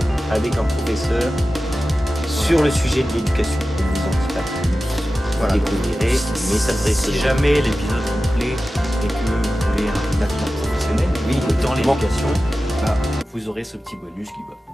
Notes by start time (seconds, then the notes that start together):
Already playing: D2 D3 C4 F4 E5
0.01 kick, closed hi-hat, ride
0.18 snare, closed hi-hat, ride
0.35 closed hi-hat, ride
0.44 closed hi-hat
0.50 D2 D3 C4 F4, kick, closed hi-hat, ride
0.54 E5
0.70 closed hi-hat, ride
0.79 closed hi-hat
0.87 snare, closed hi-hat, ride
1.03 D3 C4 F4 E5, kick, closed hi-hat, ride
1.21 closed hi-hat, ride
1.38 A1, kick, closed hi-hat, ride
1.55 snare, closed hi-hat, ride
1.64 snare
1.71 D2 D3 C4 F4 D5, snare, closed hi-hat, ride
1.81 closed hi-hat, ride
1.87 D2 D3 C4 F4, kick, closed hi-hat, ride
1.92 E5
1.99 ride
2.07 closed hi-hat, ride
2.16 snare, closed hi-hat
2.24 snare, closed hi-hat, ride
2.39 D3 C4 F4, kick, closed hi-hat, ride
2.43 E5
2.50 snare
2.58 closed hi-hat, ride
2.75 kick, closed hi-hat, ride
2.92 snare, closed hi-hat, ride
3.10 closed hi-hat, ride
3.19 closed hi-hat
3.25 D2 D3 C4 F4, kick, closed hi-hat, ride
3.29 E5
3.44 closed hi-hat, ride
3.53 closed hi-hat
3.61 snare, closed hi-hat, ride
3.77 D3 C4 F4 E5, kick, closed hi-hat, ride
3.95 closed hi-hat, ride
4.11 A1 D3 C4 F4 G5, kick, closed hi-hat, ride
4.30 snare, closed hi-hat, ride
4.38 D3 C4 F4 E5, snare, closed hi-hat
4.47 snare, closed hi-hat, ride
4.56 F2, closed hi-hat, ride
4.62 A1 A3 G4 B4, kick, closed hi-hat, ride
4.66 C5
4.73 ride
4.81 closed hi-hat, ride
4.90 snare, closed hi-hat
4.98 snare, closed hi-hat, ride
5.13 A3 G4 B4, kick, closed hi-hat, ride
5.17 C5
5.24 snare
5.32 closed hi-hat, ride
5.50 kick, closed hi-hat, ride
5.67 snare, closed hi-hat, ride
5.84 closed hi-hat, ride
5.93 closed hi-hat
5.99 A1 A3 G4 B4, kick, closed hi-hat, ride
6.03 C5
6.18 closed hi-hat, ride
6.27 closed hi-hat
6.35 snare, closed hi-hat, ride
6.51 A3 G4 B4 C5, kick, closed hi-hat, ride
6.69 closed hi-hat, ride
6.87 E1, kick, closed hi-hat, ride
7.04 snare, closed hi-hat, ride
7.13 snare
7.20 A1 A3 G4 B4 C5, snare, closed hi-hat, ride
7.30 closed hi-hat, ride
7.36 A1 A3 G4 B4, kick, closed hi-hat, ride
7.40 C5
7.47 ride
7.55 closed hi-hat, ride
7.64 snare, closed hi-hat
7.72 snare, closed hi-hat, ride
7.88 A3 G4 B4, kick, closed hi-hat, ride
7.92 C5
7.99 snare
8.07 closed hi-hat, ride
8.24 kick, closed hi-hat, ride
8.41 snare, closed hi-hat, ride
8.58 snare, closed hi-hat, ride
8.67 snare, closed hi-hat, ride
8.73 A1 A3 G4 B4, kick, snare, closed hi-hat, ride
8.77 C5
8.84 snare, ride
8.92 closed hi-hat, ride
9.01 closed hi-hat
9.10 snare, closed hi-hat, ride
9.26 A3 G4 B4 C5, kick, closed hi-hat, ride
9.44 closed hi-hat, ride
9.60 E1 A3 G4 B4 C5, kick, closed hi-hat, ride
9.78 snare, closed hi-hat, ride
9.86 A3 G4 B4 C5, snare, closed hi-hat
9.95 A1, snare, closed hi-hat, ride
10.04 snare, closed hi-hat
10.10 D2 D3 C4 F4 E5, kick, closed hi-hat, crash, ride
10.15 E5
10.22 ride
10.30 closed hi-hat, ride
10.39 snare, closed hi-hat
10.47 snare, closed hi-hat, ride
10.62 D3 C4 F4, kick, closed hi-hat, ride
10.66 E5
10.73 snare
10.81 snare, closed hi-hat, ride
10.98 kick, closed hi-hat, ride
11.15 snare, closed hi-hat, ride
11.32 closed hi-hat, ride
11.41 snare, closed hi-hat
11.48 D2 D3 C4 F4, kick, closed hi-hat, ride
11.52 E5
11.59 snare
11.67 closed hi-hat, ride
11.76 closed hi-hat
11.84 snare, closed hi-hat, ride
12.00 D3 C4 F4 E5, kick, closed hi-hat, ride
12.18 closed hi-hat, ride
12.27 snare
12.35 A1, kick, closed hi-hat, ride
12.52 snare, closed hi-hat, ride
12.61 snare
12.69 D2 D3 C4 F4 D5, snare, closed hi-hat, ride
12.79 closed hi-hat, ride
12.85 D2 D3 C4 F4, kick, closed hi-hat, ride
12.89 E5
12.96 ride
13.04 closed hi-hat, ride
13.13 snare, closed hi-hat